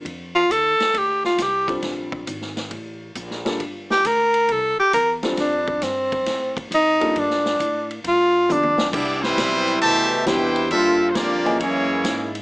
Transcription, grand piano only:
X:1
M:4/4
L:1/8
Q:"Swing" 1/4=135
K:F
V:1 name="Grand piano"
z6 z [G,CDFA]- | [G,CDFA]2 z4 z [G,B,DFA] | z6 z [G,CDFA]- | [G,CDFA]2 z4 z [G,B,DFA]- |
[G,B,DFA]2 z4 [G,=B,DFA]2 | [K:Gmix] z6 [C,G,DEG]2 | [G,_B,DFA] z2 [E,B,_D_A_e]3 z2 |]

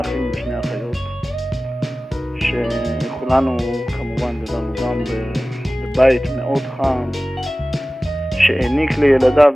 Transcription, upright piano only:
X:1
M:4/4
L:1/8
Q:1/4=102
K:Elyd
V:1 name="Upright piano"
[DFAc]3 z4 [DFAB] | [DEGB]3 z4 [DEGB] | [DEGB]3 z4 [CEFA]- | [CEFA]2 z4 z [CEFA] |]
V:2 name="Upright piano" clef=bass
B,,2 z6 | B,,3 z4 z | B,,3 z4 z | z8 |]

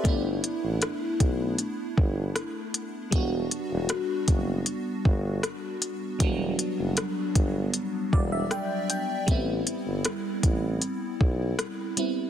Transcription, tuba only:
X:1
M:4/4
L:1/16
Q:1/4=78
K:Em
V:1 name="Tuba" clef=bass
G,,,2 z A,,, z2 B,,,2 z2 G,,,2 z4 | E,,,2 z E,,, z2 F,,,2 z2 G,,,2 z4 | E,,,2 z F,,, z2 G,,,2 z2 E,,,2 z4 | A,,,2 z G,,, z2 A,,,2 z2 B,,,2 z4 |]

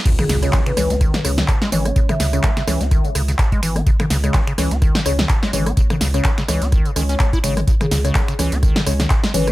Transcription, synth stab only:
X:1
M:4/4
L:1/16
Q:"Swing 16ths" 1/4=126
K:C#m
V:1 name="Synth stab"
z3 [G,Cc] z2 [G,Cc] z3 [G,Cc]2 z2 [G,Cc]2- | [G,Cc]3 [G,Cc] z2 [G,Cc] z8 z | z3 [G,Cc] z2 [G,Cc] z3 [G,Cc]2 z2 [G,Cc]2- | [G,Cc]3 [G,Cc] z2 [G,Cc] z3 [G,Cc] [G,Cc]2 z [G,Cc] z |
z3 [G,Cc] z2 [G,Cc] z3 [G,Cc]2 z2 [G,Cc]2 |]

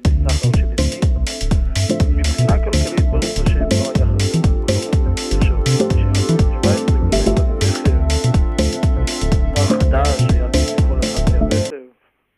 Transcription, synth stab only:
X:1
M:4/4
L:1/16
Q:"Swing 16ths" 1/4=123
K:Dm
V:1 name="Synth stab"
z6 [A,DFc] z8 [A,DFc]- | [A,DFc]6 [A,DFc]4 [A,DFc]2 z [A,DFe] [A,DFc] z | z6 [A,FGc] z8 [A,FGc]- | [A,FGc]6 [A,FGc]4 [A,FGe] [A,FGe]4- [A,FGe] |
z6 [A,DFc] z8 [A,DFc]- | [A,DFc]6 [A,DFc]4 [A,DFc]2 z [A,DFe] [A,DFc] z |]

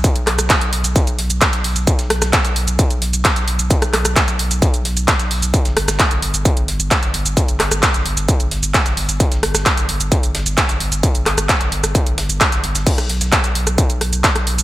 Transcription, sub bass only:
X:1
M:4/4
L:1/16
Q:1/4=131
K:Glyd
V:1 name="Sub bass" clef=bass
z B,,, B,,, B,,, z B,,, B,,, B,,, z B,,, B,,, B,,, z B,,, B,,, B,,, | z B,,, B,,, B,,, z B,,, B,,, B,,, z B,,, B,,, B,,, z B,,, B,,, B,,, | z B,,, B,,, B,,, z B,,, B,,, B,,, z B,,, B,,, B,,, z B,,, B,,, B,,, | z G,,, G,,, G,,, z G,,, G,,, G,,, z G,,, G,,, G,,, z G,,, G,,, G,,, |
z G,,, G,,, G,,, z G,,, G,,, G,,, z G,,, G,,, G,,, z G,,, G,,, G,,, | z G,,, G,,, G,,, z G,,, G,,, G,,, z G,,, G,,, G,,, z G,,, G,,, G,,, | z G,,, G,,, G,,, z G,,, G,,, G,,, z G,,, G,,, G,,, z G,,, G,,, G,,, | z B,,, B,,, B,,, z B,,, B,,, B,,, z B,,, B,,, B,,, z B,,, B,,, B,,, |]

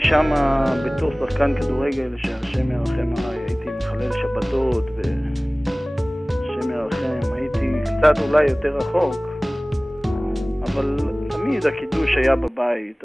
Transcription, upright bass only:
X:1
M:4/4
L:1/16
Q:"Swing 16ths" 1/4=96
K:Bdor
V:1 name="Upright bass" clef=bass
E,,,4 G,,,4 F,,,3 z ^A,,,4 | B,,,4 A,,,4 G,,,4 ^A,,,4 | B,,,4 F,,4 E,,3 z ^E,,,4 | F,,,4 G,,,4 A,,,4 ^E,,,4 |
F,,,4 G,,,4 A,,,3 z ^A,,,4 |]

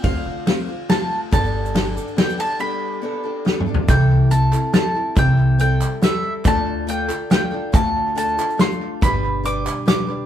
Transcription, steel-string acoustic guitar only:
X:1
M:3/4
L:1/8
Q:1/4=140
K:C
V:1 name="Steel-string acoustic guitar"
[D,A,CFc]2 [A,CFc] [CFc] [A,CFc]2 | [G,B,DGA]2 [B,DGA] [DGA] [B,DGA] [DGA] | [G,B,DGA]2 [B,DGA] [DGA] [B,DGA] [DGA] | [C,E,G,CEA]2 [G,CEA] [G,CEA] [G,CEA] [G,CEA] |
[C,E,G,CEA]2 [G,CEA]2 [G,CEA]2 | [D,A,DFA]2 [A,DFA] [DFA] [A,DFA] [DFA] | [D,A,DFA]2 [A,DFA] [DFA] [A,DFA]2 | [G,DGB]2 [G,DGB] [DGB] [G,DGB] [DGB] |]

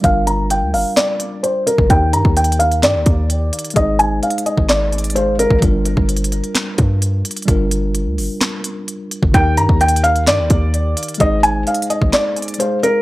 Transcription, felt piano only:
X:1
M:4/4
L:1/8
Q:1/4=129
K:Gphr
V:1 name="Felt piano"
f b g f d2 c B | g b g f d4 | e a f e d2 c B | z8 |
z8 | g b g f d4 | e a f e d2 c B |]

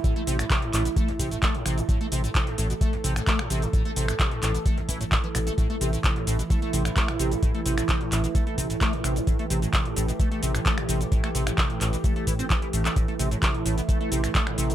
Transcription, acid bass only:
X:1
M:4/4
L:1/16
Q:1/4=130
K:Am
V:1 name="Acid bass" clef=bass
A,, A, C, A,, C, A,, A,, B,, A, A,,, C, A,, A, A,, C, A,, | A,, A, C, A,, C, A,, A,, B,, A, A,,, C, A,, A, A,, C, A,, | A,, A, C, A,, C, A,, A,, B,, A, A,,, E, A,, A,, E, B,, A, | A,, A, C, A,, C, A,, A,, B,, A, A, C, A,, A, A,, C, A,, |
A,, A, C, A,, C, A,, A,, B,, A, A, C, A,, A, A,, C, A,, | A,, A, C, A,, C, A,, A,, B,, A, A, C, A,, A, A,, C, A,, | A,, A, C, A,, C, A,, A,, B,, A, A, E, C E, E, A,, A, | A,, A, C, A,, C, A,, A,, B,, A, A, C, A,, A, A,, C, A,, |]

